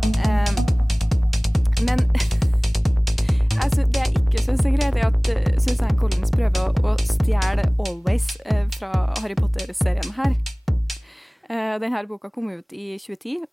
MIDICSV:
0, 0, Header, 1, 4, 480
1, 0, Start_track
1, 0, Tempo, 434783
1, 750, Time_signature, 4, 2, 24, 8
1, 13894, End_track
2, 0, Start_track
2, 0, Title_t, "Synth arpeggio sound"
2, 0, Program_c, 0, 84
2, 31, Note_on_c, 0, 57, 80
2, 96, Note_off_c, 0, 57, 0
2, 269, Note_on_c, 0, 57, 96
2, 367, Note_off_c, 0, 57, 0
2, 631, Note_on_c, 0, 59, 96
2, 727, Note_off_c, 0, 59, 0
2, 13894, End_track
3, 0, Start_track
3, 0, Title_t, "Analog synth bass"
3, 0, Program_c, 1, 38
3, 30, Note_on_c, 1, 33, 102
3, 122, Note_off_c, 1, 33, 0
3, 150, Note_on_c, 1, 33, 94
3, 241, Note_off_c, 1, 33, 0
3, 391, Note_on_c, 1, 33, 85
3, 481, Note_off_c, 1, 33, 0
3, 509, Note_on_c, 1, 33, 96
3, 601, Note_off_c, 1, 33, 0
3, 630, Note_on_c, 1, 33, 93
3, 721, Note_off_c, 1, 33, 0
3, 871, Note_on_c, 1, 33, 90
3, 961, Note_off_c, 1, 33, 0
3, 989, Note_on_c, 1, 33, 103
3, 1081, Note_off_c, 1, 33, 0
3, 1111, Note_on_c, 1, 33, 91
3, 1201, Note_off_c, 1, 33, 0
3, 1350, Note_on_c, 1, 33, 86
3, 1440, Note_off_c, 1, 33, 0
3, 1470, Note_on_c, 1, 33, 103
3, 1562, Note_off_c, 1, 33, 0
3, 1591, Note_on_c, 1, 33, 89
3, 1681, Note_off_c, 1, 33, 0
3, 1830, Note_on_c, 1, 33, 87
3, 1921, Note_off_c, 1, 33, 0
3, 1950, Note_on_c, 1, 33, 102
3, 2042, Note_off_c, 1, 33, 0
3, 2071, Note_on_c, 1, 33, 92
3, 2161, Note_off_c, 1, 33, 0
3, 2310, Note_on_c, 1, 33, 84
3, 2400, Note_off_c, 1, 33, 0
3, 2429, Note_on_c, 1, 33, 97
3, 2522, Note_off_c, 1, 33, 0
3, 2551, Note_on_c, 1, 33, 94
3, 2641, Note_off_c, 1, 33, 0
3, 2791, Note_on_c, 1, 33, 89
3, 2881, Note_off_c, 1, 33, 0
3, 2909, Note_on_c, 1, 33, 97
3, 3001, Note_off_c, 1, 33, 0
3, 3031, Note_on_c, 1, 33, 91
3, 3121, Note_off_c, 1, 33, 0
3, 3271, Note_on_c, 1, 33, 89
3, 3361, Note_off_c, 1, 33, 0
3, 3390, Note_on_c, 1, 33, 101
3, 3482, Note_off_c, 1, 33, 0
3, 3510, Note_on_c, 1, 33, 90
3, 3601, Note_off_c, 1, 33, 0
3, 3751, Note_on_c, 1, 33, 87
3, 3841, Note_off_c, 1, 33, 0
3, 3870, Note_on_c, 1, 45, 102
3, 3962, Note_off_c, 1, 45, 0
3, 3991, Note_on_c, 1, 33, 95
3, 4081, Note_off_c, 1, 33, 0
3, 4230, Note_on_c, 1, 33, 85
3, 4321, Note_off_c, 1, 33, 0
3, 4348, Note_on_c, 1, 33, 97
3, 4441, Note_off_c, 1, 33, 0
3, 4469, Note_on_c, 1, 33, 94
3, 4560, Note_off_c, 1, 33, 0
3, 4709, Note_on_c, 1, 33, 87
3, 4800, Note_off_c, 1, 33, 0
3, 4827, Note_on_c, 1, 33, 100
3, 4920, Note_off_c, 1, 33, 0
3, 4949, Note_on_c, 1, 33, 93
3, 5040, Note_off_c, 1, 33, 0
3, 5189, Note_on_c, 1, 33, 85
3, 5280, Note_off_c, 1, 33, 0
3, 5308, Note_on_c, 1, 33, 98
3, 5401, Note_off_c, 1, 33, 0
3, 5430, Note_on_c, 1, 33, 91
3, 5520, Note_off_c, 1, 33, 0
3, 5670, Note_on_c, 1, 33, 87
3, 5761, Note_off_c, 1, 33, 0
3, 5788, Note_on_c, 1, 33, 98
3, 5881, Note_off_c, 1, 33, 0
3, 5910, Note_on_c, 1, 33, 92
3, 6000, Note_off_c, 1, 33, 0
3, 6151, Note_on_c, 1, 33, 84
3, 6241, Note_off_c, 1, 33, 0
3, 6269, Note_on_c, 1, 33, 97
3, 6361, Note_off_c, 1, 33, 0
3, 6390, Note_on_c, 1, 33, 89
3, 6481, Note_off_c, 1, 33, 0
3, 6630, Note_on_c, 1, 33, 89
3, 6721, Note_off_c, 1, 33, 0
3, 6749, Note_on_c, 1, 33, 96
3, 6841, Note_off_c, 1, 33, 0
3, 6871, Note_on_c, 1, 33, 91
3, 6961, Note_off_c, 1, 33, 0
3, 7110, Note_on_c, 1, 33, 85
3, 7200, Note_off_c, 1, 33, 0
3, 7229, Note_on_c, 1, 33, 98
3, 7321, Note_off_c, 1, 33, 0
3, 7350, Note_on_c, 1, 33, 89
3, 7441, Note_off_c, 1, 33, 0
3, 7590, Note_on_c, 1, 33, 85
3, 7681, Note_off_c, 1, 33, 0
3, 7708, Note_on_c, 1, 33, 99
3, 7801, Note_off_c, 1, 33, 0
3, 7829, Note_on_c, 1, 33, 95
3, 7920, Note_off_c, 1, 33, 0
3, 8070, Note_on_c, 1, 33, 87
3, 8160, Note_off_c, 1, 33, 0
3, 8189, Note_on_c, 1, 33, 99
3, 8281, Note_off_c, 1, 33, 0
3, 8310, Note_on_c, 1, 33, 92
3, 8400, Note_off_c, 1, 33, 0
3, 13894, End_track
4, 0, Start_track
4, 0, Title_t, "Drums"
4, 30, Note_on_c, 9, 46, 116
4, 141, Note_off_c, 9, 46, 0
4, 151, Note_on_c, 9, 42, 72
4, 262, Note_off_c, 9, 42, 0
4, 270, Note_on_c, 9, 36, 121
4, 271, Note_on_c, 9, 42, 67
4, 381, Note_off_c, 9, 36, 0
4, 381, Note_off_c, 9, 42, 0
4, 511, Note_on_c, 9, 46, 114
4, 622, Note_off_c, 9, 46, 0
4, 632, Note_on_c, 9, 42, 69
4, 743, Note_off_c, 9, 42, 0
4, 750, Note_on_c, 9, 36, 122
4, 752, Note_on_c, 9, 42, 67
4, 861, Note_off_c, 9, 36, 0
4, 862, Note_off_c, 9, 42, 0
4, 991, Note_on_c, 9, 46, 107
4, 1101, Note_off_c, 9, 46, 0
4, 1112, Note_on_c, 9, 42, 67
4, 1223, Note_off_c, 9, 42, 0
4, 1230, Note_on_c, 9, 36, 116
4, 1232, Note_on_c, 9, 42, 64
4, 1341, Note_off_c, 9, 36, 0
4, 1342, Note_off_c, 9, 42, 0
4, 1471, Note_on_c, 9, 46, 107
4, 1581, Note_off_c, 9, 46, 0
4, 1593, Note_on_c, 9, 42, 69
4, 1703, Note_off_c, 9, 42, 0
4, 1711, Note_on_c, 9, 36, 125
4, 1711, Note_on_c, 9, 42, 65
4, 1821, Note_off_c, 9, 36, 0
4, 1821, Note_off_c, 9, 42, 0
4, 1951, Note_on_c, 9, 46, 114
4, 2061, Note_off_c, 9, 46, 0
4, 2073, Note_on_c, 9, 42, 67
4, 2184, Note_off_c, 9, 42, 0
4, 2191, Note_on_c, 9, 36, 124
4, 2191, Note_on_c, 9, 42, 67
4, 2301, Note_off_c, 9, 36, 0
4, 2301, Note_off_c, 9, 42, 0
4, 2430, Note_on_c, 9, 46, 114
4, 2541, Note_off_c, 9, 46, 0
4, 2551, Note_on_c, 9, 42, 69
4, 2662, Note_off_c, 9, 42, 0
4, 2670, Note_on_c, 9, 42, 64
4, 2671, Note_on_c, 9, 36, 119
4, 2781, Note_off_c, 9, 36, 0
4, 2781, Note_off_c, 9, 42, 0
4, 2910, Note_on_c, 9, 46, 107
4, 3021, Note_off_c, 9, 46, 0
4, 3032, Note_on_c, 9, 42, 67
4, 3142, Note_off_c, 9, 42, 0
4, 3150, Note_on_c, 9, 42, 62
4, 3151, Note_on_c, 9, 36, 115
4, 3261, Note_off_c, 9, 36, 0
4, 3261, Note_off_c, 9, 42, 0
4, 3391, Note_on_c, 9, 46, 107
4, 3501, Note_off_c, 9, 46, 0
4, 3512, Note_on_c, 9, 42, 65
4, 3622, Note_off_c, 9, 42, 0
4, 3630, Note_on_c, 9, 42, 63
4, 3631, Note_on_c, 9, 36, 121
4, 3741, Note_off_c, 9, 36, 0
4, 3741, Note_off_c, 9, 42, 0
4, 3871, Note_on_c, 9, 46, 110
4, 3981, Note_off_c, 9, 46, 0
4, 3992, Note_on_c, 9, 42, 65
4, 4102, Note_off_c, 9, 42, 0
4, 4111, Note_on_c, 9, 36, 123
4, 4111, Note_on_c, 9, 42, 63
4, 4221, Note_off_c, 9, 36, 0
4, 4221, Note_off_c, 9, 42, 0
4, 4351, Note_on_c, 9, 46, 106
4, 4461, Note_off_c, 9, 46, 0
4, 4471, Note_on_c, 9, 42, 65
4, 4582, Note_off_c, 9, 42, 0
4, 4591, Note_on_c, 9, 36, 118
4, 4701, Note_off_c, 9, 36, 0
4, 4830, Note_on_c, 9, 46, 101
4, 4940, Note_off_c, 9, 46, 0
4, 5070, Note_on_c, 9, 36, 114
4, 5181, Note_off_c, 9, 36, 0
4, 5310, Note_on_c, 9, 46, 99
4, 5421, Note_off_c, 9, 46, 0
4, 5550, Note_on_c, 9, 36, 119
4, 5661, Note_off_c, 9, 36, 0
4, 5790, Note_on_c, 9, 46, 110
4, 5900, Note_off_c, 9, 46, 0
4, 6030, Note_on_c, 9, 36, 118
4, 6141, Note_off_c, 9, 36, 0
4, 6270, Note_on_c, 9, 46, 109
4, 6381, Note_off_c, 9, 46, 0
4, 6510, Note_on_c, 9, 36, 113
4, 6620, Note_off_c, 9, 36, 0
4, 6751, Note_on_c, 9, 46, 98
4, 6862, Note_off_c, 9, 46, 0
4, 6990, Note_on_c, 9, 36, 110
4, 7100, Note_off_c, 9, 36, 0
4, 7231, Note_on_c, 9, 46, 96
4, 7341, Note_off_c, 9, 46, 0
4, 7470, Note_on_c, 9, 36, 114
4, 7580, Note_off_c, 9, 36, 0
4, 7710, Note_on_c, 9, 46, 100
4, 7821, Note_off_c, 9, 46, 0
4, 7950, Note_on_c, 9, 36, 111
4, 8060, Note_off_c, 9, 36, 0
4, 8191, Note_on_c, 9, 46, 101
4, 8301, Note_off_c, 9, 46, 0
4, 8430, Note_on_c, 9, 36, 108
4, 8540, Note_off_c, 9, 36, 0
4, 8671, Note_on_c, 9, 46, 99
4, 8782, Note_off_c, 9, 46, 0
4, 8910, Note_on_c, 9, 36, 104
4, 9020, Note_off_c, 9, 36, 0
4, 9151, Note_on_c, 9, 46, 92
4, 9261, Note_off_c, 9, 46, 0
4, 9390, Note_on_c, 9, 36, 108
4, 9500, Note_off_c, 9, 36, 0
4, 9631, Note_on_c, 9, 46, 100
4, 9741, Note_off_c, 9, 46, 0
4, 9870, Note_on_c, 9, 36, 111
4, 9980, Note_off_c, 9, 36, 0
4, 10111, Note_on_c, 9, 46, 99
4, 10221, Note_off_c, 9, 46, 0
4, 10350, Note_on_c, 9, 36, 107
4, 10460, Note_off_c, 9, 36, 0
4, 10590, Note_on_c, 9, 46, 98
4, 10700, Note_off_c, 9, 46, 0
4, 10830, Note_on_c, 9, 36, 108
4, 10941, Note_off_c, 9, 36, 0
4, 11070, Note_on_c, 9, 46, 93
4, 11181, Note_off_c, 9, 46, 0
4, 11310, Note_on_c, 9, 36, 109
4, 11420, Note_off_c, 9, 36, 0
4, 11550, Note_on_c, 9, 46, 99
4, 11661, Note_off_c, 9, 46, 0
4, 11790, Note_on_c, 9, 36, 110
4, 11901, Note_off_c, 9, 36, 0
4, 12031, Note_on_c, 9, 46, 99
4, 12141, Note_off_c, 9, 46, 0
4, 13894, End_track
0, 0, End_of_file